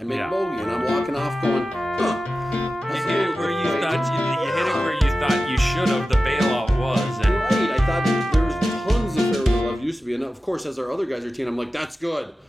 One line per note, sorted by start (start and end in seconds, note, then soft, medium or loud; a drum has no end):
0.08 0.64 F4 medium
0.58 1.01 F2 soft
0.63 1.08 A4 medium
0.87 1.00 A3 medium
0.87 1.01 C4 medium
0.87 1.01 F4 medium
1.08 1.18 A4 medium
1.16 1.58 C3 soft
1.16 1.72 G4 medium
1.43 1.56 A3 medium
1.43 1.57 C4 soft
1.43 1.57 F4 medium
1.72 2.13 F2 medium
1.72 2.24 F4 medium
1.98 2.11 A3 medium
1.98 2.11 C4 medium
1.98 2.12 F4 medium
2.25 2.66 C3 soft
2.25 2.84 F4 medium
2.52 2.65 A3 medium
2.52 2.65 C4 medium
2.52 2.66 F4 medium
2.81 3.22 C3 soft
2.81 3.36 A4 medium
3.07 3.20 G3 medium
3.07 3.20 C4 medium
3.07 3.21 E4 medium
3.35 3.76 G2 medium
3.35 3.93 G4 medium
3.64 3.76 G3 medium
3.64 3.76 C4 soft
3.64 3.76 E4 medium
3.91 4.31 C3 medium
3.91 4.43 E4 medium
4.17 4.29 G3 medium
4.17 4.30 C4 medium
4.17 4.30 E4 medium
4.44 4.88 G2 medium
4.44 5.03 C5 medium
4.74 4.86 G3 medium
4.74 4.86 C4 medium
4.74 4.87 E4 medium
5.01 5.43 F2 medium
5.01 5.60 A4 medium
5.01 kick medium
5.28 5.41 A3 medium
5.28 5.42 C4 medium
5.28 5.42 F4 medium
5.28 snare medium
5.57 5.99 C3 medium
5.57 5.98 F4 medium
5.57 kick medium
5.86 5.98 A3 medium
5.86 5.98 C4 medium
5.86 5.99 F4 medium
5.86 snare medium
5.99 6.05 G4 medium
6.12 6.54 F2 medium
6.12 6.64 A4 medium
6.12 kick medium
6.39 6.52 A3 medium
6.39 6.52 C4 medium
6.39 6.53 F4 medium
6.39 snare medium
6.67 7.09 C3 medium
6.67 7.20 F4 medium
6.67 kick medium
6.94 7.07 A3 medium
6.94 7.08 C4 medium
6.94 7.08 F4 medium
6.94 snare medium
7.23 7.64 F2 medium
7.23 7.80 A4 medium
7.23 kick medium
7.50 7.62 A3 medium
7.50 7.63 C4 medium
7.50 7.63 F4 medium
7.50 snare medium
7.78 8.19 C3 medium
7.78 8.34 G4 medium
7.78 kick medium
8.04 8.17 A3 medium
8.04 8.18 C4 medium
8.04 8.18 F4 medium
8.04 snare medium
8.19 snare soft
8.32 8.74 F2 medium
8.32 9.17 F4 medium
8.32 kick medium
8.61 8.74 A3 medium
8.61 8.74 C4 medium
8.61 8.75 F4 medium
8.61 snare medium
8.88 9.31 C3 medium
8.88 kick medium
8.88 snare soft
9.17 9.30 A3 medium
9.17 9.30 C4 medium
9.17 9.30 F4 medium
9.17 snare soft
9.32 snare medium
9.46 9.72 A3 medium
9.46 9.73 C4 medium
9.46 9.72 F4 medium
9.46 9.73 F4 medium
9.46 kick medium
9.46 crash medium